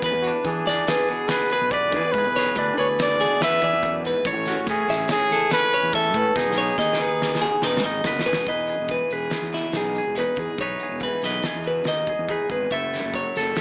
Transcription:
Already playing: E3 G#4
0.02 E2 B4, kick, closed hi-hat
0.14 E2
0.22 F#4, closed hi-hat
0.27 D4
0.45 E3 D4 G#4, kick, closed hi-hat
0.67 E2 D4 D5, snare, closed hi-hat
0.87 G#4 B4, snare, closed hi-hat
1.08 B2 G#4, closed hi-hat
1.28 G#4 B4, snare, closed hi-hat
1.49 G#4 B4, closed hi-hat
1.61 B1
1.71 E2 B4 D5, kick, closed hi-hat
1.92 E3 G#4 B4, kick, closed hi-hat
2.12 G#2 B4, kick, closed hi-hat
2.17 E2 G#4
2.25 B1
2.36 G#4 C#5, snare, closed hi-hat
2.55 D2 E3 D4 D5, kick, closed hi-hat
2.77 D2 G#4 B4 C#5, closed hi-hat
2.99 D5, snare, closed hi-hat
3.20 B2 G#4, closed hi-hat
3.41 E2 B4 E5, snare, closed hi-hat
3.62 E3 G#4 D5, kick, closed hi-hat
3.73 E2
3.83 F#2, kick, closed hi-hat
4.05 G#2 B4, closed hi-hat
4.25 A1 A2 C#5, kick, closed hi-hat
4.35 A1
4.45 C#4 F#4, snare, closed hi-hat
4.66 A2 E3 C#4 G#4, kick, snare, closed hi-hat
4.88 A1 C#4 E5, snare, closed hi-hat
5.08 G#4 C#5, snare, closed hi-hat
5.30 E3 A4, snare, closed hi-hat
5.50 C#4 B4, snare, closed hi-hat
5.72 C#4 C#5, closed hi-hat
5.83 E2
5.93 A2 C#4 A4 E5, kick, closed hi-hat
6.14 A2 C#4 B4, kick, closed hi-hat
6.36 E1 D#4 G#4, kick, snare
6.46 B1
6.52 snare
6.58 D#4 C#5
6.78 D#2 D#4 D#5, kick, snare
6.93 snare
6.99 D#2 D#4 B4
7.22 snare
7.35 snare
7.42 B2 G#4
7.62 E1 D#4 B4, snare
7.77 snare
7.84 G#1 D#4 D#5
8.04 F#1 E2 B4, kick, snare
8.19 snare
8.26 E1 G#4 B4
8.33 snare
8.46 E1 E2 D#4 G#4 B4 D#5, kick, closed hi-hat
8.67 G#4, closed hi-hat
8.80 E1
8.88 E3 B4, kick, closed hi-hat
9.10 E1 G#4 B4, closed hi-hat
9.30 G#4, snare, closed hi-hat
9.42 E2
9.53 B2 E4, snare, closed hi-hat
9.72 B1 D#4, snare, closed hi-hat
9.76 G#4
9.95 G#4, closed hi-hat
10.07 E1
10.15 E2 D#4 B4, closed hi-hat
10.20 G#4 B4
10.36 E2 G#4, kick, closed hi-hat
10.58 B1 E2 D#4 G#4 C#5, kick, closed hi-hat
10.62 B4
10.79 G#4, closed hi-hat
10.91 E1
11.00 E3 B4, kick, closed hi-hat
11.22 B1 B4 D#5, snare, closed hi-hat
11.43 G#4, snare, closed hi-hat
11.55 E2
11.63 B2 B4, closed hi-hat
11.84 D#2 D#5, snare, closed hi-hat
11.89 D#4
12.07 G#4, kick, closed hi-hat
12.19 E2
12.28 E2 D#4 G#4 B4, kick, closed hi-hat
12.49 G#1 G#4 B4, kick, closed hi-hat
12.70 F#1 F#2 A3 E4 A4 E5, kick, closed hi-hat
12.93 E4, snare, closed hi-hat
13.04 F#1
13.14 F#3 C#5, kick, closed hi-hat
13.35 F#1 A4, snare, closed hi-hat
13.56 snare, closed hi-hat

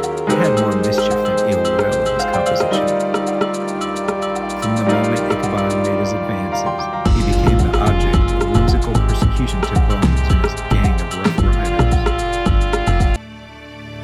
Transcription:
Already playing: F#3 C#4 F4 G#4 A#4
0.03 low woodblock, shaker
0.17 shaker
0.27 G#3 D#4 G4 C5, high agogo, shaker
0.32 A#4 B4
0.40 C5
0.44 shaker
0.57 high agogo, shaker
0.71 shaker
0.84 shaker
0.98 cross-stick, high agogo, shaker
1.11 low woodblock, shaker
1.25 high agogo, shaker
1.38 shaker
1.52 shaker
1.65 high agogo, shaker
1.79 cross-stick, shaker
1.92 shaker
2.06 high agogo, shaker
2.19 C5 F5, low woodblock, shaker
2.33 D5 G5, shaker
2.46 C5 F5, high agogo, shaker
2.60 A#4 D#5, cross-stick, shaker
2.70 G2 D#3 G3 D#4 F4 D5, high agogo, shaker
2.75 A#4 D5
2.88 shaker
3.00 shaker
3.14 cross-stick, high agogo, shaker
3.27 low woodblock, shaker
3.41 cross-stick, high agogo, shaker
3.54 shaker
3.68 shaker
3.81 high agogo, shaker
3.96 shaker
4.08 cross-stick, shaker
4.22 high agogo, shaker
4.35 low woodblock, shaker
4.50 shaker
4.62 high agogo, shaker
4.76 shaker
4.86 G3 D#4 F4, high agogo, shaker
4.91 A#4 F5
5.04 shaker
5.16 shaker
5.30 cross-stick, high agogo, shaker
5.43 low woodblock, shaker
5.58 high agogo, shaker
5.70 shaker
5.84 shaker
6.52 F5 A#5
6.66 G5 C6
6.79 G5 D6
6.93 F5 A#5
7.05 F#1 A#2 G#3 F4, kick, crash, impact, high agogo, shaker
7.20 shaker
7.33 shaker
7.47 A#1, cross-stick, high agogo, shaker
7.59 kick, low woodblock, shaker
7.74 cross-stick, high agogo, shaker
7.86 F1, shaker
8.00 shaker
8.14 F#1, kick, high agogo, shaker
8.28 shaker
8.41 cross-stick, shaker
8.54 F1, high agogo, shaker
8.68 kick, low woodblock, shaker
8.82 shaker
8.95 G#1 C3 G4, high agogo, shaker
9.09 shaker
9.22 G#1, kick, high agogo, shaker
9.36 shaker
9.49 shaker
9.63 A#1, cross-stick, high agogo, shaker
9.75 kick, low woodblock, shaker
9.90 high agogo, shaker
10.03 C2, snare, shaker
10.17 shaker
10.30 G#1, kick, high agogo, shaker
10.44 cross-stick, shaker
10.57 shaker
10.71 G#1, high agogo, shaker
10.84 kick, low woodblock, shaker
10.98 shaker
11.11 high agogo, shaker
11.25 cross-stick, snare, shaker
11.38 G1 D3 G3 F4, kick, high agogo, shaker
11.53 shaker
11.65 shaker
11.79 A#1, cross-stick, high agogo, shaker
11.92 kick, low woodblock, shaker
12.06 cross-stick, high agogo, shaker
12.19 F1, shaker
12.33 shaker
12.46 G1, kick, high agogo, shaker
12.61 shaker
12.73 cross-stick, shaker
12.87 F1, high agogo, shaker
13.00 kick, low woodblock, shaker

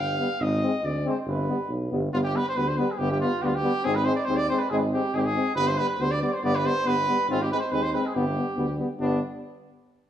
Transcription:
Already playing: G1 F5
0.19 G3 B3
0.39 G#1 D#5
0.62 G#3 C4
0.83 D2 D5
1.05 G#3 C4 C5
1.20 C5
1.26 G1 B4
1.49 G3 B3
1.69 B1
1.91 G1 G3 B3
2.13 G1 G3 B3 F4
2.24 G4
2.33 G3 B3 B4
2.49 C5
2.56 D2 G3 B3 B4
2.68 C5
2.77 G3 B3 B4
2.91 G#4
2.98 G1 B3 G4
3.02 G3
3.11 G4
3.21 G3 B3 F4
3.42 D2 G3 B3 G4
3.46 F4
3.55 G4
3.63 G3 B3
3.84 G#1 G#3 C4 G#4
3.95 B4
4.05 G#3 C4 C5
4.16 D5
4.25 D#2 G#3 C4 C5
4.36 D5
4.49 G#3 C4 C5
4.59 B4
4.70 G#1 G#3 C4 G#4
4.78 B4
4.93 G#3 C4 G4
5.13 G#1 G#3 C4 G#4
5.19 G4
5.25 G#4
5.35 G#3 C4
5.55 G1 G3 B3 B4
5.67 C5
5.78 G3 B3 B4
5.89 B4
5.99 D2 G3 B3 C5
6.11 D5
6.22 G3 B3 D5
6.33 C5
6.42 G1 G3 B3 D5
6.55 B4
6.65 G3 B3 C5
6.84 G1 G3 B3 B4
7.08 G3 B3
7.28 G#1 G#3 C4 F4
7.42 G4
7.51 G#3 C4 B4
7.60 C5
7.71 D#2 G#3 C4 B4
7.82 C5
7.93 G#3 C4 B4
8.06 G#4
8.14 G1 G3 B3 G4
8.37 G3 B3
8.56 D2 G3 B3
8.78 G3 B3
8.99 G1 G3 B3 D4

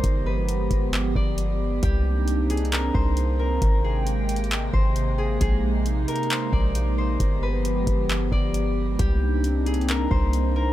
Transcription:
Already playing: G#3 G#4 A#4 C5 D5
0.04 G1 F3 B3 G4, kick, closed hi-hat
0.26 B4
0.49 closed hi-hat
0.71 G1, kick, closed hi-hat
0.93 clap, closed hi-hat
1.15 G1 D5, kick
1.38 closed hi-hat
1.83 C2 A#3 C4 D4 D#4 G4, kick, closed hi-hat
2.28 closed hi-hat
2.50 G#4, closed hi-hat
2.57 closed hi-hat
2.65 closed hi-hat
2.72 A#4, clap, closed hi-hat
2.94 C2 C5, kick
3.17 closed hi-hat
3.39 A#4
3.62 G#1 C3 G#3 G5, kick, closed hi-hat
3.84 G#4
4.07 closed hi-hat
4.29 closed hi-hat
4.36 closed hi-hat
4.44 closed hi-hat
4.51 clap, closed hi-hat
4.73 G#1 C5, kick
4.96 closed hi-hat
5.18 G#4
5.41 A#1 D#4 G#4, kick, closed hi-hat
5.86 closed hi-hat
6.08 A#4, closed hi-hat
6.16 closed hi-hat
6.23 closed hi-hat
6.30 C5, clap, closed hi-hat
6.53 A#1 D5, kick
6.75 closed hi-hat
6.98 C5
7.20 G1 F3 B3 G4, kick, closed hi-hat
7.43 B4
7.65 closed hi-hat
7.87 G1, kick, closed hi-hat
8.09 clap, closed hi-hat
8.32 G1 D5, kick
8.54 closed hi-hat
8.99 C2 A#3 C4 D4 D#4 G4, kick, closed hi-hat
9.44 closed hi-hat
9.66 G#4, closed hi-hat
9.74 closed hi-hat
9.81 closed hi-hat
9.89 A#4, clap, closed hi-hat
10.11 C2 C5, kick
10.33 closed hi-hat
10.56 A#4

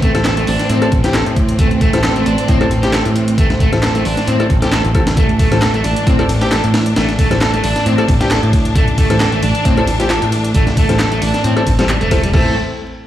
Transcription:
Already playing: A1 E3 A3 C4
0.02 A3, kick, closed hi-hat
0.15 A1 C4 E4 A4, snare, closed hi-hat
0.25 A4, snare, clap, closed hi-hat
0.37 A3, closed hi-hat
0.47 A1 D4, open hi-hat
0.59 snare, closed hi-hat
0.69 A2 C4, closed hi-hat
0.82 C4 D4 E4 A4, closed hi-hat
0.92 A1, kick, closed hi-hat
1.04 C4 E4 G4, snare, closed hi-hat
1.14 A4, snare, clap, closed hi-hat
1.26 A2, closed hi-hat
1.36 kick, closed hi-hat
1.49 closed hi-hat
1.59 A1 A3, kick, closed hi-hat
1.71 closed hi-hat
1.81 A3, kick, closed hi-hat
1.93 A1 C4 E4 A4, snare, closed hi-hat
2.04 A4, snare, clap, closed hi-hat
2.16 A3, closed hi-hat
2.26 A1 D4, closed hi-hat
2.38 closed hi-hat
2.48 A2 C4, kick, closed hi-hat
2.61 C4 D4 E4 A4, closed hi-hat
2.71 A1, closed hi-hat
2.83 C4 E4 G4, snare, closed hi-hat
2.93 A4, snare, clap, closed hi-hat
3.05 A2, closed hi-hat
3.16 closed hi-hat
3.28 closed hi-hat
3.38 A1 A3, kick, closed hi-hat
3.50 snare, closed hi-hat
3.60 A3, kick, closed hi-hat
3.73 A1 C4 E4 A4, snare, closed hi-hat
3.83 A4, snare, clap, closed hi-hat
3.95 A3, closed hi-hat
4.05 A1 D4, open hi-hat
4.17 snare, closed hi-hat
4.27 A2 C4, closed hi-hat
4.40 C4 D4 E4 A4, closed hi-hat
4.50 A1, kick, closed hi-hat
4.62 C4 E4 G4 A4, snare, closed hi-hat
4.72 A4, snare, clap, closed hi-hat
4.84 A1, closed hi-hat
4.95 C4 E4 A4, kick, closed hi-hat
5.07 snare, closed hi-hat
5.17 A1 A3 D4, kick, closed hi-hat
5.29 closed hi-hat
5.39 A3, kick, closed hi-hat, ride
5.52 A1 C4 E4 A4, snare, closed hi-hat
5.62 A4, snare, clap, closed hi-hat
5.74 A3, closed hi-hat
5.84 A1 D4, closed hi-hat, ride
5.96 closed hi-hat
6.07 A2 C4, kick, closed hi-hat
6.19 C4 D4 E4 A4, closed hi-hat
6.29 A1, closed hi-hat, ride
6.41 C4 E4 G4, snare, closed hi-hat
6.51 A4, snare, clap, closed hi-hat
6.64 A2, closed hi-hat
6.74 snare, closed hi-hat, ride
6.86 closed hi-hat
6.96 A1 A3, snare, closed hi-hat
7.09 snare, closed hi-hat
7.19 A3, kick, closed hi-hat, ride
7.31 A1 C4 E4 A4, snare, closed hi-hat
7.41 A4, snare, clap, closed hi-hat
7.54 A3, closed hi-hat
7.64 A1 D4, open hi-hat, ride
7.76 snare, closed hi-hat
7.86 A2 C4, closed hi-hat
7.98 C4 D4 E4 A4, closed hi-hat
8.08 A1, kick, closed hi-hat, ride
8.21 C4 E4 G4, snare, closed hi-hat
8.31 A4, snare, clap, closed hi-hat
8.43 A2, closed hi-hat
8.53 kick, closed hi-hat, ride
8.65 closed hi-hat
8.75 A1 A3, kick, closed hi-hat
8.88 closed hi-hat
8.98 A3, kick, closed hi-hat, ride
9.10 A1 C4 E4 A4, snare, closed hi-hat
9.20 A4, snare, clap, closed hi-hat
9.32 A3, closed hi-hat
9.43 A1 D4, closed hi-hat, ride
9.55 closed hi-hat
9.65 A2 C4, kick, closed hi-hat
9.77 C4 D4 E4 A4, closed hi-hat
9.87 A1, closed hi-hat, ride
10.00 C4 E4 G4, snare, closed hi-hat
10.10 A4, snare, clap, closed hi-hat
10.22 A2, closed hi-hat
10.32 closed hi-hat, ride
10.44 closed hi-hat
10.55 A1 A3, kick, closed hi-hat
10.67 snare, closed hi-hat
10.77 A3, kick, closed hi-hat, ride
10.89 A1 C4 E4 A4, snare, closed hi-hat
10.99 A4, snare, clap, closed hi-hat
11.11 A3, closed hi-hat
11.22 A1 D4, open hi-hat, ride
11.34 snare, closed hi-hat
11.44 A2 C4, closed hi-hat
11.56 C4 D4 E4 A4, closed hi-hat
11.66 A1, kick, closed hi-hat, ride
11.79 G3 C4 E4 A4, snare, closed hi-hat
11.89 G3, clap, closed hi-hat
12.01 E1 A3, closed hi-hat
12.11 A3 C4 E4 A4, kick, closed hi-hat, ride
12.23 G3, closed hi-hat
12.34 A1 A2 E3 A3 C4 E4 A4, kick, crash

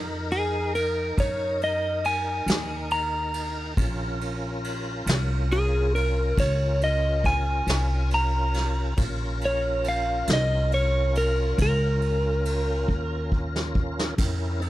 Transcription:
Already playing: F2 D#4 A#4
0.31 G#4, ride
0.75 A#4, ride
1.17 F#2 C#5, kick, ride
1.61 D#5, ride
2.04 G#5, ride
2.46 D#2, snare, ride
2.91 A#5, ride
3.34 ride
3.77 A#1 C#4 F4 A#4, kick, ride
4.21 ride
4.64 ride
5.06 C2, snare, ride
5.51 G#4, ride
5.95 A#4, ride
6.38 C#2 C#5, kick, ride
6.81 D#5, ride
7.24 G#5, kick, ride
7.67 C2, snare, ride
8.11 A#5, ride
8.54 snare, ride
8.97 A#1 C#4 F4 A#4, kick, ride
9.41 ride
9.45 C#5
9.84 ride
9.88 F5
10.27 C2, snare, ride
10.33 D#5
10.72 C#5, ride
11.15 A#4, ride
11.58 C#2, kick, ride
11.62 A#4
12.02 ride
12.45 ride
12.88 D#2, kick
13.32 kick
13.56 snare
13.75 kick
13.99 snare
14.18 F2 C#4 E4 A#4, kick, ride, crash
14.60 C4 D#4 A4, ride

